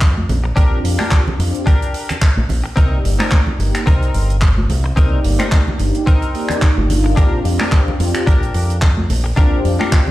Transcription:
Already playing: F2
0.01 kick, clap, closed hi-hat
0.17 high conga
0.29 A#1, open hi-hat, low conga
0.44 muted clean electric guitar stroke
0.56 A#1 C4 D4 F4 G4 A#4, kick, closed hi-hat
0.84 F2, open hi-hat
0.99 D4 G4 A#4, finger snap, high conga
1.11 kick, clap, closed hi-hat
1.27 low conga
1.38 F2 C4 D4 F4 G4, muted clean electric guitar stroke, open hi-hat
1.54 closed hi-hat
1.66 D4 G4 A#4, kick, closed hi-hat
1.82 closed hi-hat
1.94 open hi-hat
2.09 finger snap, closed hi-hat, low conga
2.22 kick, clap, closed hi-hat
2.37 A#1, high conga
2.49 A#1, open hi-hat, low conga
2.64 muted clean electric guitar stroke
2.76 C2 A#3 C4 D#4 G4 A#4 D5, kick, closed hi-hat
3.04 G1, open hi-hat
3.19 C4 D#4 A#4, finger snap, high conga
3.31 kick, clap, closed hi-hat
3.47 low conga
3.59 G1 A#3 D4 D#4 G4, muted clean electric guitar stroke, open hi-hat
3.75 finger snap, closed hi-hat
3.86 C2 C4 D#4 A#4, kick, closed hi-hat
4.02 closed hi-hat
4.14 G1, open hi-hat
4.30 closed hi-hat
4.41 kick, clap, closed hi-hat
4.58 high conga
4.69 C2, open hi-hat, low conga
4.84 muted clean electric guitar stroke
4.96 C2 A#3 C4 D#4 G4 A#4 D5, kick, closed hi-hat
5.24 G1, open hi-hat
5.39 C4 D#4 A#4, finger snap, closed hi-hat, high conga
5.52 kick, clap, closed hi-hat
5.68 low conga
5.79 G1 A#3 D4 D#4 G4, muted clean electric guitar stroke, open hi-hat
5.94 closed hi-hat
6.06 C4 D#4 A#4, kick, closed hi-hat
6.22 closed hi-hat
6.34 A#3 D#4 G4 D5, open hi-hat
6.49 finger snap, closed hi-hat, low conga
6.62 kick, clap, closed hi-hat
6.77 G1, high conga
6.89 A#3 D4 D#4 F4, open hi-hat, low conga
7.04 muted clean electric guitar stroke
7.16 A#1 C4 D4 F4 G4 A#4, kick, closed hi-hat
7.45 F2, open hi-hat
7.59 D4 G4 A#4, finger snap, high conga
7.72 kick, clap, closed hi-hat
7.88 low conga
7.99 F2 C4 D4 F4 G4, muted clean electric guitar stroke, open hi-hat
8.15 finger snap, closed hi-hat
8.27 A#1 D4 G4 A#4, kick, closed hi-hat
8.43 closed hi-hat
8.54 F2, open hi-hat
8.70 closed hi-hat
8.82 kick, clap, closed hi-hat
8.97 high conga
9.09 A#1, open hi-hat, low conga
9.24 muted clean electric guitar stroke
9.36 A#1 C4 D4 F4 G4 A#4, kick, closed hi-hat
9.65 F2, open hi-hat
9.79 D4 G4 A#4, finger snap, high conga
9.92 kick, clap, closed hi-hat

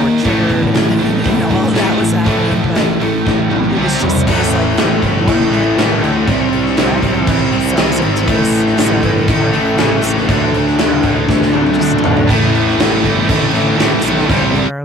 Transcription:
Already playing: D#3 A#3 D#4
0.00 D#2 D#3 A#3
0.24 A1 A2 E3 A3, kick, open hi-hat
0.49 E2 A2 E3, kick, open hi-hat
0.63 kick
0.75 A1 A2 E3, snare, open hi-hat
1.00 A1 A2 E3 A3, open hi-hat
1.24 A1 A2 E3, kick, open hi-hat
1.50 G2 A2 E3, kick, open hi-hat
1.75 A1 A2 E3 A3, snare, open hi-hat
2.01 A1 A2 E3, open hi-hat
2.26 A2 E3 A3, kick, open hi-hat
2.51 A2 E3, kick, open hi-hat
2.64 kick
2.75 A1 A2 E3, snare, open hi-hat
3.01 A1 A2 E3 A3, open hi-hat
3.26 A1 A2 E3, kick, snare
3.51 B1 A2 E3, high tom
3.64 high tom
3.76 C2 C3 G3 C4, mid tom
4.02 C2 C3 G3, floor tom
4.15 floor tom
4.27 A1 A2 E3 A3, kick, crash
4.53 crash
4.76 A1 A2 E3 A3, snare, crash
5.01 G1 A2 E3 A3, kick, crash
5.27 A1 A2 E3 A3, kick, crash
5.50 A2 E3 A3, crash
5.76 A1 A2 E3 A3, snare, crash
6.01 D2 A2 E3 A3, crash
6.27 C2 C3 G3 C4, kick, crash
6.53 C2, crash
6.66 snare
6.77 C2 C3 G3 C4, snare, crash
7.02 C2 C3 G3 C4, kick, crash
7.27 C2 C3 G3 C4, kick, crash
7.52 C2 C3 G3 C4, crash
7.77 C2 C3 G3 C4, snare, crash
8.02 G#1 C3 G3 C4, crash
8.16 snare
8.27 A1 A2 E3 A3, kick, crash
8.52 crash
8.66 snare
8.78 A1 A2 E3 A3, snare, crash
9.03 G1 A2 E3 A3, kick, crash
9.28 A1 A2 E3 A3, kick, crash
9.53 A2 E3 A3, crash
9.77 A1 A2 E3 A3, snare, crash
10.02 A1 A2 E3 A3, crash
10.17 snare
10.28 D2 D3 A3 D4, kick, crash
10.54 D2, crash
10.67 snare
10.78 D2 D3 A3 D4, snare, crash
11.03 D2 D3 A3 D4, kick, crash
11.28 D2 D3 A3 D4, kick, snare
11.42 snare
11.52 D2 D3 A3 D4, high tom
11.66 high tom
11.79 D2 D3 A3 D4, mid tom
11.92 mid tom
12.03 B1 D3 A3 D4, floor tom
12.17 floor tom
12.28 A1 A2 E3 A3, kick, splash, crash
12.55 crash
12.69 snare
12.78 A1 A2 E3 A3, snare, crash
13.04 G1 A2 E3 A3, kick, crash
13.29 A1 A2 E3 A3, kick, crash
13.52 A2 E3 A3, crash
13.78 A1 A2 E3 A3, snare, crash
14.03 B1 A2 E3 A3, crash
14.18 snare
14.29 C2 C3 G3 C4, kick, crash
14.54 C2, crash
14.68 snare

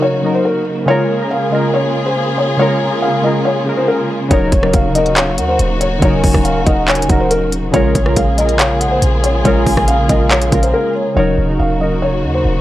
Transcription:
Already playing: C#3 F#3 A#3 D#4 F#4 A#4
0.02 C#5
0.21 C#3 F#3 D#4
0.26 A#4
0.34 C5
0.45 A#4
0.86 C#3 G#3 F4 G#4 C#5
0.90 A#4
1.18 C#3 G#3 F4
1.23 A#4
1.31 F5
1.50 C#3 G#3 F4 D#5
1.55 A#4
1.74 C#5
2.06 C5
2.38 C#5
2.57 C#3 G#3 F4 C#5
2.62 A#4
3.02 F5
3.21 C#3 G#3 F4 D#5
3.26 A#4
3.45 C#5
3.64 C#3 G#3 F4
3.69 A#4
3.77 C5
3.88 A#4
4.29 D#1 C#3 F#3 A#3 D#4 F#4 C#5, kick, closed hi-hat
4.33 A#4
4.52 D#1, kick, closed hi-hat
4.61 C#3 F#3 D#4, cross-stick
4.65 A#4
4.74 D#1 F5, kick, closed hi-hat
4.93 C#3 F#3 D#4 D#5, closed hi-hat
4.97 A#4
5.06 closed hi-hat
5.16 C#5 F5, clap, closed hi-hat
5.38 D#2 F#5, closed hi-hat
5.49 C5
5.59 D#1, closed hi-hat
5.81 C#5, closed hi-hat
6.00 D#1 C#3 F#3 D#4 C#5 G#5, kick, closed hi-hat
6.05 A#4
6.24 D#1, kick, open hi-hat
6.34 D#1, kick, cross-stick
6.45 F5, closed hi-hat
6.64 D#1 C#3 F#3 D#4 D#5 F#5, kick, closed hi-hat
6.69 A#4
6.88 C#5 G#5, clap, closed hi-hat
6.95 closed hi-hat
7.02 closed hi-hat
7.07 D#1 C#3 F#3 D#4 F#5, kick, closed hi-hat
7.12 A#4
7.20 C5
7.31 A#4, closed hi-hat
7.52 closed hi-hat
7.71 A#1 C#3 G#3 A#3 F4 G#4 C#5, kick, closed hi-hat
7.76 A#4
7.95 A#1, kick, closed hi-hat
8.04 C#3 G#3 F4, cross-stick
8.08 A#4
8.16 A#1 F5, kick, closed hi-hat
8.36 C#3 G#3 F4 D#5, closed hi-hat
8.40 A#4
8.49 closed hi-hat
8.59 C#5 F5, clap, closed hi-hat
8.81 F#5, closed hi-hat
8.92 C5
9.02 A#1, closed hi-hat
9.24 C#5, closed hi-hat
9.43 A#1 C#3 G#3 F4 C#5 G#5, kick, closed hi-hat
9.47 A#4
9.66 A#1, kick, open hi-hat
9.77 A#1, kick, cross-stick
9.88 F5, closed hi-hat
10.07 A#1 C#3 G#3 F4 D#5 F5, kick, closed hi-hat
10.12 A#4
10.31 C#5, clap, closed hi-hat
10.42 closed hi-hat
10.50 A#1 C#3 G#3 F4, kick, closed hi-hat
10.55 A#4
10.63 C5, closed hi-hat
10.74 A#4
10.95 C#5
11.14 D#1 C#3 F#3 A#3 D#4 F#4 C#5
11.19 A#4
11.38 D#1
11.46 C#3 F#3 D#4
11.51 A#4
11.59 D#1 F5
11.78 C#3 F#3 D#4 D#5
11.83 A#4
12.02 C#5
12.24 D#2
12.34 C5
12.45 D#1

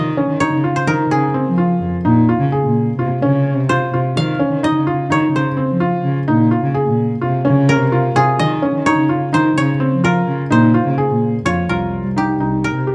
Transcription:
Already playing: D#3 C#5 D#5
0.17 C#4
0.29 D#3
0.40 D#4 C#5
0.53 C#3
0.64 F4
0.76 C5
0.87 D#3 D#4 A#4
1.10 C#3 G#4
1.34 C4
1.46 F3
1.58 F4
1.81 F2
2.05 A#2 D#4
2.29 F4
2.40 C#3
2.52 G#4
2.63 A#2
2.98 C3 F4
3.22 C#3 C#4
3.58 C3
3.69 F4 C5
3.93 C3 F4
4.16 D#3 F5
4.39 C#4
4.51 D#3
4.63 D#4 D#5
4.75 C#3
4.87 F4
5.10 D#3 D#4 C#5
5.33 C#3 C5
5.57 C4
5.69 F3
5.80 F4
6.04 C#3
6.28 A#2 D#4
6.51 F4
6.63 C#3
6.74 G#4
6.87 A#2
7.21 C3 F4
7.45 C#3 C#4
7.69 A#4
7.81 C3
7.92 F4
8.16 C3 F4 G#4
8.39 D#3 D#5
8.62 C#4
8.75 D#3
8.86 D#4 C#5
8.98 C#3
9.09 F4
9.33 D#3 D#4 C5
9.57 C#3 C#5
9.80 C4
9.92 F3
10.04 F4 A#4
10.27 C#3
10.50 A#2 D#4 C5
10.74 F4
10.86 C#3
10.98 G#4
11.10 A#2
11.45 F2 F4 C#5
11.69 C2 F4 A#4
12.04 C2
12.16 D#4 G4
12.40 C2 D#4
12.64 A#4
12.75 C3
12.87 G4

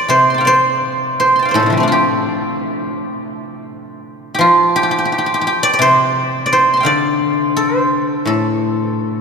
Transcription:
Already playing: D5
0.09 C3 C5
0.30 C6
0.34 G5 A5
0.41 F5
0.45 C5 D5
1.20 C5
1.36 A5 C6
1.42 F5 G5
1.49 C5 D5
1.54 A2 A4
1.60 A2 C3
1.66 D3 F3
1.72 G3
1.77 A3 C4
1.83 D4
1.88 F4
1.92 G4
4.35 G4
4.39 F3 F4
4.76 G4
4.83 G4
4.91 G4
4.98 G4
5.05 G4
5.12 G4
5.18 G4
5.26 G4
5.34 G4
5.41 G4
5.47 G4
5.63 D5
5.73 D5
5.79 C3 C5
6.46 D5
6.53 C5
6.74 A5 C6
6.80 F5 G5
6.85 D3 D5
7.57 A4
7.78 C5
8.26 A2 A4

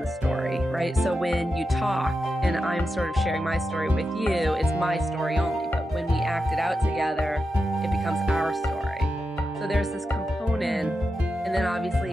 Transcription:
0.03 A4 C5 D5 F5, bombo low
0.22 C3 A4 C5 F5, bombo low
0.42 C5 F5
0.59 A4 C5 F5, bombo low
0.78 A4 C5 F5
0.95 A3 C4 F4 A4 C5 F5 A5, bombo low
1.13 C5 F5 G5
1.32 A4 C5 F5 G5, bombo rim, bombo low
1.51 A4 C5 F5, bombo low
1.68 C3 G4 C5 D#5 G5 C6, bombo low
1.87 C5 D#5 C6
2.05 C5 D#5 G5 C6, bombo low
2.24 G4 C5 D#5 G5 C6
2.42 G3 C4 D#4 C5 D#5 G5 C6, bombo low
2.62 C5 D#5 C6
2.79 C5 D#5 G5 C6, bombo rim, bombo low
2.98 G4 C5 D#5 G5 C6, bombo low
3.16 G2 G4 C5 D#5 G5 C6, bombo low
3.34 C5 D#5 C6
3.51 C5 D#5 G5 C6, bombo low
3.70 G4 C5 D#5 G5 C6
3.88 G3 C4 D#4 C5 D#5 G5 C6, bombo low
4.08 C5 D#5 C6
4.26 C5 D#5 F5 G5 C6, bombo rim, bombo low
4.43 G4 C5 D#5 G5 C6, bombo low
4.62 D#3 G4 A#4 D#5 F5 G5 A#5, bombo low
4.80 A#4 D#5 A#5
4.98 A#4 D#5 G5 A#5, bombo low
5.17 G4 A#4 D#5 F5 G5 A#5
5.34 A#3 D#4 G4 A#4 D#5 G5 A#5, bombo low
5.54 A#4 D#5 A#5
5.71 A#4 D#5 G5 A#5, bombo rim, bombo low
5.89 G4 A#4 D#5 G5 A#5, bombo low
6.07 A#2 G4 A#4 D#5 G5 A#5, bombo low
6.25 A#4 D#5 A#5
6.44 A#4 D#5 G5 A#5, bombo low
6.63 G4 A#4 D#5 G5 A#5
6.80 A#3 A#4 D#5 G5 A#5, bombo low
6.84 D#4 G4
6.99 A#4 D#5 A#5
7.17 A#4 D#5 G5 A#5, bombo rim, bombo low
7.36 G4 A#4 D#5 G5 A#5, bombo low
7.54 G2 G4 A#4 D5 G5 A#5, bombo low
7.73 A#4 D5 A#5
7.91 A#4 D5 G5 A#5, bombo low
8.10 G4 A#4 D5 G5 A#5
8.27 A#3 D4 G4 A#4 D5 G5 A#5, bombo low
8.45 A#4 D5 A#5
8.63 A#4 D5 G5 A#5, bombo rim, bombo low
8.81 G4 A#4 D5 G5 A#5, bombo low
8.99 D3 G4 A#4 D5 G5 A#5, bombo low
9.17 A#4 D5 A#5
9.36 A#4 D5 G5 A#5, bombo rim, bombo low
9.55 G4 A#4 D5 G5 A#5
9.73 A#3 D4 G4 A#4 D5 G5 A#5, bombo low
9.92 A#4 D5 A#5
10.03 F5
10.09 A#4 D5 G5 A#5, bombo rim, bombo low
10.28 G4 A#4 D5 G5 A#5, bombo low
10.46 F2 A4 C5 F5, bombo low
10.64 C5 F5
10.82 A3 A4 C5 F5
11.00 A4 C5 F5, bombo low
11.13 G5
11.18 F4 A4 C5 F5, bombo low
11.36 C5 F5
11.55 A3 A4 C5 F5, bombo rim, bombo low
11.74 A4 C5 F5
11.91 C3 A4 C5 F5, bombo low

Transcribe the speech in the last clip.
the story, right? So when you talk and I'm sort of sharing my story with you, it's my story only. But when we act it out together, it becomes our story. So there's this component. Mm. And then obviously